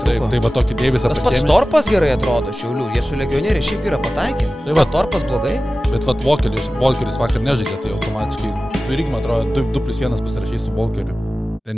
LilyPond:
<<
  \new Staff \with { instrumentName = "Soft synth lead" } { \time 4/4 \key a \major \tempo 4 = 83 gis'8. a'8. b'8 gis'8 a'8 gis'8. r16 | gis'8. a'8. b'4 b'8 cis''8. r16 | gis'8. a'16 b'4 a'4. r8 | a'1 | }
  \new Staff \with { instrumentName = "Clean electric guitar" } { \time 4/4 \key a \major a16 cis'16 e'16 cis'16 e'16 gis'16 e'8 a16 cis'16 e'16 cis'16 e'16 gis'16 e'16 gis'16 | e16 b16 d'16 b16 d'16 gis'16 d'16 gis'16 e16 b16 d'16 b16 d'16 gis'16 d'16 gis'16 | a16 cis'16 e'16 cis'16 e'16 gis'16 e'8 a16 cis'16 e'16 cis'16 e'16 gis'16 e'16 gis'16 | <a cis' e'>1 | }
  \new Staff \with { instrumentName = "Analog synth bass" } { \clef bass \time 4/4 \key a \major a,,8. gis,,4. r16 a,,4 r8 | e,,8. gis,,4. r16 e,,8 gis,,8 gis,,8 | a,,8. gis,,4~ gis,,16 a,,16 b,,16 r16 a,,8 cis,16 gis,,8 | a,,1 | }
  \new DrumStaff \with { instrumentName = "Drums" } \drummode { \time 4/4 <hh bd>8 hh16 bd16 <hh ss>8 hh8 <hh bd>8 <hh ss>8 <hh ss>8 hh8 | <hh bd>8 hh16 bd16 <hh ss>8 <hh ss>8 <hh bd>8 <hh ss>8 <hh ss>8 hh8 | <hh bd>8 hh16 bd16 <hh ss>8 hh8 <hh bd>8 <hh ss>8 <hh ss>8 hh8 | <rb sn>4 r4 r4 r4 | }
>>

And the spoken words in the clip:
trūko. tai va tokį Deivisą Tas pats. Torpas gerai atrodo, šiaulių, jie su legionieriai šiaip yra pataikę. Tai va- va, Torpas blogai. Bet vat Volkeris, Volkeris vakar nežaidė, tai automatiškai, tu irgi, man atrodo, 2, 2 plus 1 pasirašys su Volkeriu. Tai